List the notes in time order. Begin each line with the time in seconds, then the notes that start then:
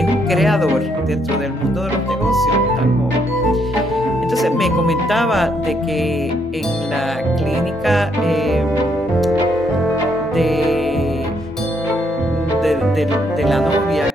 Already playing: G1 G2 C3 G3 G4 C5 G5
0.09 G3 C4 D#4
0.22 D#3 F5
0.26 G3 F4
0.30 G4
0.35 D#3 C5
0.40 D#2 D#4 D#5
0.69 G3 C4 D#4
1.00 D#2 D#3
1.30 G3 C4 D#4
1.43 C3
1.48 G3
1.52 G4
1.57 E5
1.61 C2 C3
1.92 G3 C4 E4
2.06 C5 C6
2.22 G1 G2 B4 B5
2.52 G3 C4 E4
2.65 B2 A4
2.69 G#3 A5
2.74 E4
2.78 D5
2.83 B1 B2
3.13 G#3 D4 E4
3.27 B4 B5
3.43 B1 B2 A4 A5
3.74 G#3 D4 E4 G#4 G#5
3.89 C3 A4 A5
3.93 A3
3.98 E4
4.02 C2 C5
4.06 C3
4.38 A3 C4 E4
4.51 D3 C5
4.56 F3 C6
4.61 F4
4.65 B4
4.70 D2 B5
4.77 C6
4.84 B5
5.01 F3 B3 F4
5.15 E3
5.20 A3
5.24 E4
5.29 C5
5.33 E1 E2 E4 E5
5.65 A3 C4 E4
5.81 E3
5.85 G#3
5.90 E4
5.94 E1 B4
5.99 E2
6.30 G#3 B3 E4
6.62 A1 A2 E3 E4 C5 E5, triangle
6.84 A3
6.93 C4 E4 C5
7.04 C5
7.25 E1 E2 F3 A4
7.41 G3
7.46 C5
7.55 A3 C4 E4
7.66 C4
7.85 G1 G2 B3 D4 B4
8.07 B3
8.16 A3 B3 D4 B4
8.26 B4
8.47 D2 G3 D4
8.67 B4
8.78 B3 D4 B4
8.88 D4
9.08 F1 F2 F3 D#4 A4
9.28 A3
9.39 D#4 F4 A4 B4
9.49 D#5
9.69 F1 F2 A3 A4 C5
9.90 D#5
10.00 D#4 F4 A4 D5
10.11 D#4
10.31 E1 E2 B3 E4 E5
10.53 A3
10.63 E4 A4 B4
10.73 E4 B4
10.94 E1 E2 G#4
11.15 G#3
11.25 G#2 E4 G#4 B4
11.35 E4 B4
11.56 A1 A2 E3 E4 C5, triangle
11.77 A3
11.87 E4 A4 C5
11.98 C5
12.18 E1 E2 A4 C5
12.40 C5
12.50 A3 E4 A4 C5
12.60 C4
12.79 G1 G2 B3 D4 B4 D5
13.01 B3
13.11 A3 G4 B4 D5
13.22 G4
13.29 F3
13.42 D2 G3 B4 E5
13.63 G4
13.73 G4 B4 D5
13.83 D4
14.02 A#1 A#2 F3 C#4 G4 A#4 C#5